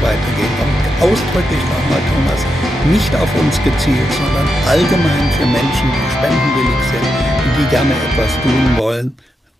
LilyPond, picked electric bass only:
\new Staff \with { instrumentName = "Picked electric bass" } { \clef bass \time 4/4 \key g \mixolydian \tempo 4 = 164 g,,8 g,,8 g,,8 g,,8 g,,8 g,,8 g,,8 f,,8 | f,,8 f,,8 f,,8 f,,8 f,,8 f,,8 c,8 f,,8 | g,,8 g,,8 g,,8 g,,8 g,,8 g,,8 g,,8 g,,8 | g,,8 g,,8 g,,8 g,,8 g,,4 b,,8 c,8 |
c,8 c,8 c,8 c,8 c,4 c,8 d,8 | ees,8 ees,8 ees,8 ees,8 ees,4 ees,8 ees,8 | }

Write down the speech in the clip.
weitergeben kann. Ausdrücklich nochmal, Thomas, nicht auf uns gezielt, sondern allgemein für Menschen, die spendenwillig sind und die gerne etwas tun wollen